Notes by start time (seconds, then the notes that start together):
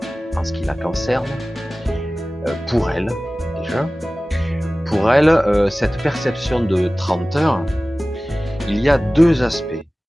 Already playing: A3 E4 C5 C#5
0.01 C#4 E4 A4 C#5, snare, shaker
0.32 E2 C#4 E4 A4 C#5, shaker
0.63 kick, shaker
0.78 C#4 E4 C#5
0.93 A1 A3 C#4 E4 A4 C#5, kick, shaker
1.09 C#4 E4 C#5
1.23 C#4 E4 A4 C#5, snare
1.40 snare
1.55 C#4 E4 A4 C#5, snare
1.70 C#4 E4 C#5, snare
1.85 E2 G#3 E4 G#4 B4 E5, kick, shaker
2.16 G#3 E4 G#4 B4 E5, shaker
2.47 E4 G#4 B4 E5, snare, shaker
2.77 B1 E4 A4 B4 E5, kick, shaker
3.09 B4, shaker
3.24 E4 G#4 E5
3.38 E2 G#3 E4 G#4 B4 C#5, shaker
3.43 E5
3.54 E4 G#4 E5
3.69 E4 G#4 B4 C#5 E5, snare, shaker
4.01 E4 G#4 B4 E5, shaker
4.16 E4 G#4 E5
4.30 E2 B3 E4 G#4 B4 C#5, shaker
4.34 C#5
4.47 E4 G#4 C#5
4.61 B3 D#4 E4 G#4 B4 C#5, shaker
4.66 E4 C#5
4.92 E4 G#4 B4 C#5, snare, shaker
5.22 G#1 E4 G#4 B4, shaker
5.27 C#5
5.54 kick, shaker
5.68 E4 G#4 C#5
5.83 B1 B3 E4 F#4 G#4 B4, kick, shaker
5.87 C#5
5.99 E4, snare, shaker
6.14 E4 F#4 G#4 B4 C#5, snare, shaker
6.30 E4
6.45 F#2 B3 E4 F#4 B4 C#5 E5, kick, shaker
6.59 E4 F#4 C#5
6.75 E4 F#4 B4 C#5, shaker
6.90 E4 C#5
7.05 B3 E4 F#4 B4 C#5 E5, shaker
7.36 E4 F#4 B4 C#5, snare, shaker
7.67 C#2 E4 F#4 B4 C#5, kick, shaker
7.99 G#4, shaker
8.12 E4 F#4 C#5
8.28 G#1 B3 E4 F#4 B4 C#5 E5, shaker
8.44 E4 F#4 C#5, snare
8.59 E4 F#4 B4 C#5, snare, shaker
8.88 A1 A3 C#4 E4 F#4 A4 C#5, kick, shaker
8.93 C#5
9.05 C#4 E4 C#5
9.20 C#4 E4 A4 C#5, shaker
9.49 A3 C#4 E4 G#4 C#5, shaker
9.54 C#5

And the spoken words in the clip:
en ce qui la concerne. Euh, pour elle, déjà, pour elle, euh, cette perception de 30 heures, il y a deux aspects